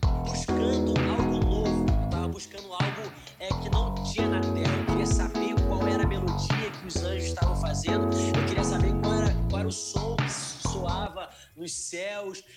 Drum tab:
HH |xxxxxxxxxx-xxxxx|xxxxxxxxxx-xxxxx|xxxxxxxxxx-xxxxx|
TB |xx-xxx-xxx-xxx-x|xx-xxx-xxx-xxx-x|xx-xxx-xxx-xxx-x|
SD |----o-------o---|----o-------o---|----o-------o---|
BD |o-----o-o-------|o-----o-o-o-----|o-----o-o-------|